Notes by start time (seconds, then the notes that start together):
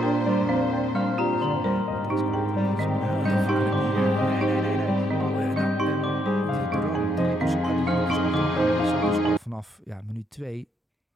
Already playing: A#2 D4 C5
0.03 D4 A#4 G5
0.26 G3 D4 D5
0.49 F3 C4 D4 F5
0.72 D4 G5
0.94 G3 D4 F5 F6
1.18 D4 F4 G4 A#5
1.41 D3 D4 D5 C6
1.64 G3 A#4 C5
1.87 G#2 C4 G4 D#5
2.10 C4 D#4 G4
2.34 C4 G#4 G5
2.56 G3 C4 D5
2.79 D#3 C4 D#5
3.03 C4 G5
3.25 G3 C4 D4 D#5 G6
3.49 C4 D#4 G4 C6
3.72 D3 C4 D5 D6
3.95 G3 C4 G#4 C5
4.18 C4 D#5
4.41 C4 D#4 G4
4.64 C4 G#4 G5
4.88 G3 C4 D5
5.11 D#3 C4 D#5
5.34 C4 G5
5.56 G3 C4 D4 D#5 G6
5.80 C4 D#4 G4 C6
6.03 D3 C4 D5 D6
6.25 G3 G#4 C5
6.49 F2 D#4 G#4 F5
6.72 G#3 D#4 G#4
6.95 D#4 G#4 G#5
7.18 F3 D#4 D#5
7.41 D#3 C4 D#4 F5
7.63 D#4 G#5 C6
7.87 F3 D4 D#4 F5 F6
8.10 D#4 G#4 C6
8.33 D3 D#4 D#5 D6
8.56 F3 D#4 C5
8.80 D#4 F5
9.02 G#3 D#4 G#4
9.25 D#4 G#4 G#5